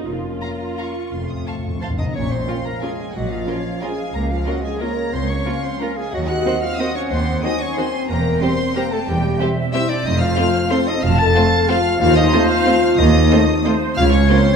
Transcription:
0.06 F1 F2 A#3 C#4 F4
0.42 F5 A#5
0.77 F5 A#5 C#6
1.11 F1 F2 A3 C4 C6
1.19 F2
1.26 F2 D#6
1.34 F2
1.42 F2 A5
1.47 F2 F5 C#6
1.59 F2
1.67 F2
1.74 F2
1.81 F2 C4 C5 F5 A5 C6
1.90 F2
1.98 F2 D#4 D#5 A#5 D#6
2.05 F2
2.14 A#1 A#2 C#4 C#5 C#6
2.30 C4 C5 C6
2.48 F3 C#4 F4 A#4 F5
2.65 A#3 A#4 A#5
2.82 F3 G#3 C#4 F4 G#4 A#4 G#5
3.14 A#1 A#2 F#3 F#4 D#5 F#5
3.30 F3 F4 F5
3.47 F3 C#4 F4 A#4 C#5
3.82 F3 G#3 C#4 F4 G#4 A#4 F5 G#5
4.14 C#2 A#3 A#4 A#5
4.30 F3 F4 F5
4.47 F3 F#3 A#3 C#4 F4 F#4 A#4 D#5 F#5
4.64 G#3 G#4 G#5
4.80 F3 A#3 C#4 F4 A#4 C#5 A#5
5.13 C#2 C4 C5 C6
5.29 C#4 C#5 C#6
5.46 F3 A#3 C#4 F4 A#4 F5
5.63 C4 C5 C6
5.80 F3 A#3 C#4 F4 A#4 F5 A#5
5.97 G#3 G#4 G#5
6.12 D#2 F#3 F#4 D#5 F#5
6.27 F#4 F#5 F#6
6.45 D#3 F#3 C4 F#4 C5
6.62 F4 F5 F6
6.78 D#3 F#3 C4 D#4 F#4 C5 D#5 F#5 D#6
6.95 C#4 C#5 C#6
7.10 D#2 C4 C5 C6
7.43 D#3 F#3 C4 D#4 F#4 C5 D#5 G#5 D#6
7.60 C#4 C#5 C#6
7.76 D#3 F#3 C4 F#4 C5 C6
8.08 E1 E2 A#3 A#4 G5 A#5
8.41 G3 C4 G4 C5 C6
8.75 G3 A#3 C4 G4 A#4 C5 G5 A#5
8.92 A3 A4 A5
9.07 E1 E2 G3 G4 G5
9.39 G3 C4 G4 C5 E5
9.73 G3 C4 E4 G4 C5 E5 E6
9.88 D4 D5 D6
10.05 F1 F2 D#4 D#5 D#6
10.20 F4 F5 F6
10.37 F3 A3 C4 F4 C5
10.69 F3 A3 C4 F4 A4 C5 C6
10.87 D#4 D#5 D#6
11.02 F1 F2 F4 F5 A5 F6
11.17 A4 A5 A6
11.34 F3 A3 C4 F4 C5 F5
11.67 F3 A3 C4 F4 C5 F5 F6
12.00 D#2 F4 C5 F5 F6
12.16 D#4 D#5 D#6
12.31 F3 A3 C4 F4 C5
12.49 F4 F5 F6
12.66 F3 A3 C4 F4 C5
12.97 D#2 D#4 D#5 D#6
13.30 F3 A3 C4 F4 C5 D#5
13.65 F3 A3 C4 F4 C5
13.96 C#2 F4 C#5 F5 F6
14.12 C#4 C#5 C#6
14.29 F3 A#3 C4 C#4 F4 A#4 C5 C6

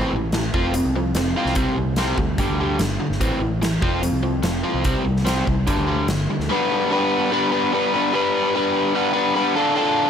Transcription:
Already playing: A2 E3 C4
0.13 A1 A2 E3
0.32 A2 E3, snare, closed hi-hat
0.54 F1 F3 C4 F4, kick
0.74 F3 C4, closed hi-hat
0.85 C2
0.96 F3 C4
1.15 F1 F3 C4, snare, closed hi-hat
1.36 F3 C4 F4
1.45 C2, snare
1.55 C2 C3 G3 C4, kick, closed hi-hat
1.76 C2 C3 G3
1.96 C3 G3 C4, snare, closed hi-hat
2.18 D2 C3 G3, kick
2.38 G1 G2 D3 G3, kick, closed hi-hat
2.49 D2
2.59 G2 D3 G3
2.79 G1 G2 D3, snare, closed hi-hat
3.00 G2 D3
3.10 G1, snare
3.20 A1 A2 E3 C4, kick, closed hi-hat
3.40 A1 A2 E3
3.62 A2 E3, snare, closed hi-hat
3.82 F1 F3 C4 F4, kick
4.01 F3 C4, closed hi-hat
4.12 C2
4.23 F3 C4
4.43 F1 F3 C4, snare, closed hi-hat
4.63 F3 C4 F4
4.74 C2
4.84 C2 C3 G3 C4, kick, closed hi-hat
5.04 C2 C3 G3
5.17 snare
5.25 C3 G3 C4, snare, closed hi-hat
5.46 C2 C3 G3, kick
5.67 G1 G2 D3 G3, kick, closed hi-hat
5.77 D2
5.87 G2 D3 G3
6.07 G1 G2 D3, snare, closed hi-hat
6.30 G2 D3
6.39 D2, snare
6.50 G3 B3 D4 B4
6.90 G3 B3 D4 B4
7.31 G3 B3 D4 B4
7.52 B3 D4 B4
7.72 G3 B3 D4 B4
7.94 B3 D4 B4
8.13 G3 B3 D4 B4
8.55 G3 B3 D4 B4
8.94 G3 B3 D4 B4
9.13 B3 D4 B4
9.34 G3 B3 D4 B4
9.56 D3 D4 F4 A4
9.75 D3 D4 F4 A4

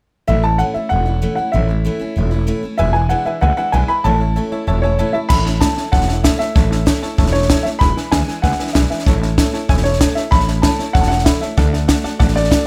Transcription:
0.27 A1 A2 E3 A3 C#4 E4 E5
0.43 A3 C#4 E4 A5
0.58 A2 E3 A3 C#4 E4 F#5
0.74 A3 C#4 E4 E5, muted upright bass stroke
0.89 E1 E3 A3 C#4 E4 F#5
1.06 A3 C#4 E4
1.22 A2 E3 A3 C#4 E4
1.35 A3 C#4 E4 F#5, muted upright bass stroke
1.52 A1 A2 E3 A3 C#4 E4 E5
1.68 A3 C#4 E4
1.85 A2 E3 A3 C#4 E4
1.99 A3 C#4 E4, muted upright bass stroke
2.16 E1 E3 A3 C#4 E4
2.31 A3 C#4 E4
2.47 A2 E3 A3 C#4 E4
2.63 A3 C#4 E4, muted upright bass stroke
2.78 E1 E2 B2 E3 G#3 D4 E4 B4 E5 G#5
2.93 E3 G#3 D4 E4 B4 E5 G#5
3.09 E2 B2 E3 G#3 D4 E4 B4 E5 F#5 G#5
3.25 E3 G#3 D4 E4 B4 E5 G#5, muted upright bass stroke
3.41 C#2 E3 G#3 D4 E4 B4 E5 F#5 G#5
3.57 E3 G#3 D4 E4 B4 E5 F#5 G#5, muted upright bass stroke
3.72 B1 E2 B2 E3 G#3 D4 E4 B4 E5 G#5
3.88 E3 G#3 D4 E4 B4 E5 G#5 B5, muted upright bass stroke
4.04 A1 A2 E3 A3 C#4 E4 C#5 E5 A5
4.20 A3 C#4 E4 C#5 E5 A5
4.36 A2 E3 A3 C#4 E4 C#5 E5 A5
4.51 A3 C#4 E4 C#5 E5 A5, muted upright bass stroke
4.67 E1 E3 A3 C#4 E4 C#5 E5 A5
4.82 A3 C#4 E4 C#5 E5 G#5 A5
4.98 A2 E3 A3 C#4 E4 C#5 E5 A5
5.13 A3 C#4 E4 C#5 E5 A5 B5, muted upright bass stroke
5.29 A1 A2 E3 A3 C#4 E4 C#5 E5 A5 B5, kick, snare, crash
5.45 A3 C#4 E4 C#5 E5 A5, snare
5.60 A2 E3 A3 C#4 E4 C#5 E5 A5, kick, snare, hi-hat pedal
5.76 A3 C#4 E4 C#5 E5 A5, muted upright bass stroke, snare
5.92 E1 E3 A3 C#4 E4 C#5 E5 F#5 A5, kick, snare
6.01 snare
6.07 A3 C#4 E4 C#5 E5 A5, snare
6.24 A2 E3 A3 C#4 E4 C#5 E5 A5, kick, snare, hi-hat pedal
6.39 A3 C#4 E4 C#5 E5 A5, muted upright bass stroke, snare
6.55 A1 A2 E3 A3 C#4 E4 C#5 E5 A5, kick, snare
6.70 A3 C#4 E4 C#5 E5 A5, snare
6.86 A2 E3 A3 C#4 E4 C#5 E5 A5, kick, snare, hi-hat pedal
7.02 A3 C#4 E4 C#5 E5 A5, muted upright bass stroke, snare
7.17 E1 E3 A3 C#4 E4 C#5 E5 A5, kick, snare
7.26 snare
7.32 A3 C#4 E4 C#5 E5 A5, snare
7.42 snare
7.49 A2 E3 A3 C#4 E4 C#5 E5 A5, kick, snare, hi-hat pedal
7.63 A3 C#4 E4 C#5 E5 A5, muted upright bass stroke, snare
7.79 E1 E2 B2 E3 G#3 D4 E4 B4 E5 G#5 B5, kick, snare
7.96 E3 G#3 D4 E4 B4 E5 G#5, snare
8.12 D2 E2 B2 E3 G#3 D4 E4 B4 E5 G#5, kick, snare, hi-hat pedal
8.27 E3 G#3 D4 E4 B4 E5 G#5, muted upright bass stroke, snare
8.42 C#2 E3 G#3 D4 E4 B4 E5 F#5 G#5, kick, snare
8.52 snare
8.59 E3 G#3 D4 E4 B4 E5 G#5, muted upright bass stroke, snare
8.67 snare
8.73 B1 E2 B2 E3 G#3 D4 E4 B4 E5 G#5, kick, snare, hi-hat pedal
8.90 E3 G#3 D4 E4 B4 E5 G#5, snare
8.99 snare
9.06 A1 A2 E3 A3 C#4 E4 C#5 E5 A5, kick, snare
9.22 A3 C#4 E4 C#5 E5 A5, snare
9.38 A2 E3 A3 C#4 E4 C#5 E5 A5, kick, snare, hi-hat pedal
9.53 A3 C#4 E4 C#5 E5 A5, muted upright bass stroke, snare
9.69 E1 E3 A3 C#4 E4 C#5 E5 G#5, kick, snare
9.77 snare
9.84 A3 C#4 E4 C#5 E5 A5, snare
9.93 snare
10.00 A2 E3 A3 C#4 E4 C#5 E5 A5, kick, snare, hi-hat pedal
10.15 A3 C#4 E4 C#5 E5 A5, muted upright bass stroke, snare
10.31 A1 A2 E3 A3 C#4 E4 C#5 E5 A5 B5, kick, snare
10.40 snare
10.47 A3 C#4 E4 C#5 E5 A5, snare
10.62 A2 E3 A3 C#4 E4 C#5 E5 A5 B5, kick, snare, hi-hat pedal
10.79 A3 C#4 E4 C#5 E5 A5, muted upright bass stroke, snare
10.93 E1 E3 A3 C#4 E4 C#5 E5 F#5 A5, kick, snare
11.01 A5, snare
11.08 C#4 E4 C#5 E5 F#5 A5, snare
11.12 A3
11.18 snare
11.24 A2 E3 A3 C#4 E4 C#5 E5 B5, kick, snare, hi-hat pedal
11.41 A3 C#4 E4 C#5 E5 A5, muted upright bass stroke, snare
11.57 D2 D3 A3 D4 F#4 D5 F#5 A5, kick, snare
11.72 A3 D4 F#4 D5 F#5 A5, snare
11.88 D3 A3 D4 F#4 D5 F#5 A5, kick, snare, hi-hat pedal
12.04 A3 D4 F#4 D5 F#5 A5, muted upright bass stroke, snare
12.19 A1 D3 A3 D4 F#4 D5 F#5 A5, kick, snare
12.28 snare
12.35 A3 D4 F#4 D5 F#5 A5, snare
12.44 snare
12.51 D3 A3 D4 F#4 D5 F#5 A5, kick, snare, hi-hat pedal

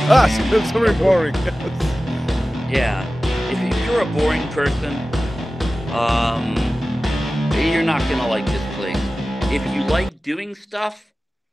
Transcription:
Already playing: D3
0.05 tambourine
0.17 A2, kick, tambourine
0.29 tambourine
0.39 E2 B2 E3, kick, snare, crash
0.65 E2 B2
0.87 E2 B2, kick, snare, open hi-hat
1.11 E2 B2
1.34 E2 B2, kick, snare, open hi-hat
1.60 E2 B2
1.80 E2, kick, snare, open hi-hat
1.84 B2
2.07 E2 B2
2.28 E2 B2, kick, snare, open hi-hat
2.54 E2 B2
2.75 E2 B2, kick, snare, open hi-hat
3.00 E2 B2
3.23 B2 F#3 B3, kick, snare, open hi-hat
3.50 B2 F#3
3.71 A2 E3 A3, kick, snare, open hi-hat
3.96 A2 E3
4.19 E2 B2 E3, kick, snare, open hi-hat
4.41 E2 B2
4.66 E2 B2, kick, snare, open hi-hat
4.90 E2 B2
5.13 E2 B2, kick, snare, open hi-hat
5.39 E2 B2
5.60 E2, kick, snare, open hi-hat
5.65 B2
5.87 E2 B2
6.09 E2, kick, snare, open hi-hat
6.13 B2
6.35 E2 B2
6.56 E2 B2, kick, snare, open hi-hat
6.82 E2 B2
7.04 D3 A3 D4, kick, snare, open hi-hat
7.29 D3 A3
7.51 A2 E3 A3, kick, snare, open hi-hat
7.76 A2 E3
7.98 C3 G3 C4, kick, snare, open hi-hat
8.23 C3 G3
8.47 C3 G3, kick, snare, open hi-hat
8.70 C3 G3
8.94 C3 G3, kick, snare, open hi-hat
9.18 C3 G3
9.41 C3 G3, kick, snare, open hi-hat
9.66 C3 G3
9.88 C3 G3, kick, snare, open hi-hat

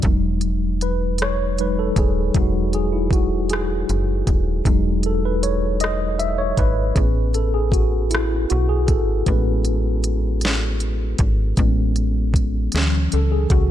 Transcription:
0.02 E1 F#3 G#3 D#4, kick, closed hi-hat
0.41 closed hi-hat
0.81 B4, closed hi-hat
1.18 C#5, cross-stick, closed hi-hat
1.58 F#3 G#3 D#4 B4, closed hi-hat
1.79 A4
1.96 D#1 G#4, kick, closed hi-hat
2.34 E1 F#3 G#3 D#4 F#4, kick, closed hi-hat
2.73 G#4, closed hi-hat
2.93 E4
3.11 F#4, kick, closed hi-hat
3.50 G#4, cross-stick, closed hi-hat
3.89 F#1, closed hi-hat
4.27 D#1, kick, closed hi-hat
4.65 E1 F#3 G#3 D#4, kick, closed hi-hat
5.03 A4, closed hi-hat
5.25 B4
5.43 C#5, closed hi-hat
5.80 D#5, cross-stick, closed hi-hat
6.19 E5, closed hi-hat
6.38 C#5
6.57 G#1 B4, kick, closed hi-hat
6.95 A1 B3 C#4 G#4, kick, closed hi-hat
7.34 A4, closed hi-hat
7.54 G#4
7.72 F#4, kick, closed hi-hat
8.10 E4, closed hi-hat
8.15 cross-stick
8.50 B1 F#4, closed hi-hat
8.69 G#4
8.87 G#1 A4, kick, closed hi-hat
9.26 A1 G#3 B3 C#4 B4, kick, closed hi-hat
9.65 closed hi-hat
10.04 closed hi-hat
10.41 snare, closed hi-hat
10.80 closed hi-hat
11.18 G#1, kick, closed hi-hat
11.57 A1 G#3 B3 C#4, kick, closed hi-hat
11.96 closed hi-hat
12.34 kick, closed hi-hat
12.72 D2 E3 F#3 C#4, snare, closed hi-hat
13.12 C#2 A4, closed hi-hat
13.32 G#4
13.50 C#2 F#4, kick, closed hi-hat

